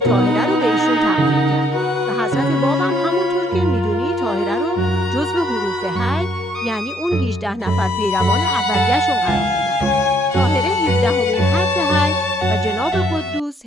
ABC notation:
X:1
M:3/4
L:1/8
Q:1/4=55
K:F#
V:1 name="Violin"
f f f f b b | z a a b c' d' | [K:F#m] z2 f2 ^e c | A B c2 f e |]
V:2 name="Violin"
B G A B c2 | A4- A z | [K:F#m] z b2 a g2 | f2 a3 z |]
V:3 name="Viola"
D3 F C E | E2 F3 z | [K:F#m] A A A A ^E E | F F F F F F |]
V:4 name="Cello" clef=bass
B,,2 C,2 C,2 | F,,2 F,,2 F,,2 | [K:F#m] F,, F,, F,, F,, C,, C,, | F,, F,, F,, F,, F,, F,, |]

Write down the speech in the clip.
تاهره رو به ایشون تقدیم کرد و حضرت باب هم همونطور که می‌دونی تاهره رو جزو حروف هی یعنی اون 18 نفر پیروان اولیهشون قرار دادن. تاهره 17 همین حرف هی و جناب قدوس